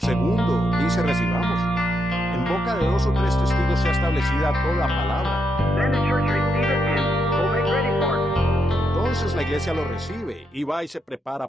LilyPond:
<<
  \new Staff \with { instrumentName = "Ambient pad" } { \time 4/4 \key bes \major \tempo 4 = 86 << { r1 | r1 | <bes' d'' bes''>1 | <c'' f'' a''>1 | } \\ { r1 | r1 | g'1~ | g'1 | } >> }
  \new Staff \with { instrumentName = "Clean electric guitar" } { \time 4/4 \key bes \major bes,8 bes8 d'8 f'8 bes8 d'8 f8 bes8 | c8 g8 c'8 g'8 g8 c'8 e8 g8 | g,8 bes8 d'8 g'8 bes8 d'8 g8 bes8 | f8 a8 c'8 g'8 a8 c'8 f8 a8 | }
  \new Staff \with { instrumentName = "Fingered electric bass" } { \clef bass \time 4/4 \key bes \major bes,,1 | c,1 | g,,1 | f,,1 | }
>>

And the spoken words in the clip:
segundo dice recibámoslo. En boca de dos o tres testigos sea establecida toda palabra. Then the church receive it and go make ready for it. Entonces la iglesia lo recibe y va y se prepara